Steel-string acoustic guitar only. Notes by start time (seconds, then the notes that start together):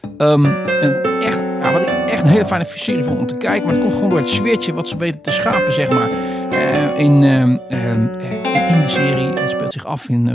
0.04 D2
0.44 F#3
0.65 D2
1.05 C4
1.26 D2 F#3
1.67 F#4
1.90 E2
2.27 F#2
2.50 G2
2.88 B3
3.08 G2
3.48 D4
3.68 G2 B3
4.10 F4
4.32 G2
4.92 D2
5.29 F#3
5.50 D2
5.89 C4
6.11 D2 F#3
6.51 F#4
6.72 D2
7.34 D2
7.73 F#3
7.94 D2
8.31 A3
8.44 C4
8.56 D2 F#3
8.93 F#4
9.13 D2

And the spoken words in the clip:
ehm, een echt, ja, wat ik echt een hele fijne serie vond om te kijken. Maar het komt gewoon door het sfeertje wat ze weten te schapen, zeg maar. Eh, in, ehm, ehm, eh, in, in de serie het speelt zich af in eh,